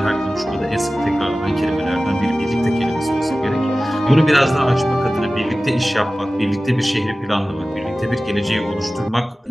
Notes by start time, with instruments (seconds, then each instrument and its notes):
Already playing: grand piano C2 C4 G4 D#5 G5, cello D#4, violin D#5
0.08 grand piano D#5
0.20 grand piano G4
0.34 grand piano D#4, cello F4
0.46 grand piano D2, cello G4, violin F5
0.59 grand piano A#3
0.71 cello F4, grand piano A#4
0.84 grand piano F5
0.96 cello D4, grand piano A#5
1.09 grand piano F5
1.21 cello F4, grand piano A#4
1.34 grand piano F4
1.46 grand piano D#2, cello D#4, violin G5
1.59 grand piano D#4
1.71 grand piano A#4
1.83 cello C4, grand piano G5
1.96 grand piano A#5
2.07 grand piano G5
2.20 cello A#3, grand piano A#4
2.32 grand piano G4
2.45 grand piano A#2, cello A#3
2.57 grand piano D#4
2.69 grand piano A#4
2.82 grand piano G5
2.95 cello D#4, grand piano A#5
3.08 grand piano G5
3.21 grand piano A#4
3.30 cello C4, grand piano G4
3.44 grand piano G#2, cello C4, violin D#5
3.56 grand piano D#4
3.69 grand piano C5
3.80 cello D4, grand piano G#5
3.93 cello D#4, grand piano C6
4.05 grand piano G#5
4.18 grand piano C5
4.30 cello F4, grand piano G#4
4.42 grand piano F2, cello G4, violin D5
4.56 grand piano D4
4.67 grand piano D5
4.79 grand piano G#5
4.92 grand piano D6
5.04 grand piano G#5
5.17 cello F4, grand piano D5
5.30 grand piano G#4
5.42 grand piano G2, cello D#4, violin B4
5.56 grand piano D4
5.69 grand piano B4
5.82 grand piano G5
5.94 cello D4, grand piano B5
6.07 grand piano G5
6.20 grand piano B4
6.33 grand piano G4
6.45 grand piano D3
6.58 grand piano D4
6.70 grand piano B4
6.83 grand piano G5
6.96 grand piano B5
7.08 grand piano G5
7.22 grand piano B4
7.34 grand piano G4
7.46 grand piano D#2, cello D#4, violin C5
7.60 grand piano C4
7.72 grand piano C5
7.84 cello F4, grand piano G5
7.96 cello G4, grand piano C6
8.09 grand piano G5
8.21 grand piano C5
8.34 grand piano G4, cello G#4
8.45 grand piano F2, cello A#4
8.58 grand piano D4
8.70 cello G#4, grand piano C5
8.82 grand piano G#5
8.95 cello G4, grand piano C6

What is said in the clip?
her konuşmada en sık tekrarlanan kelimelerden biri birlikte kelimesi olsa gerek. Bunu biraz daha açmak adına birlikte iş yapmak, birlikte bir şehri planlamak, birlikte bir geleceği oluşturmak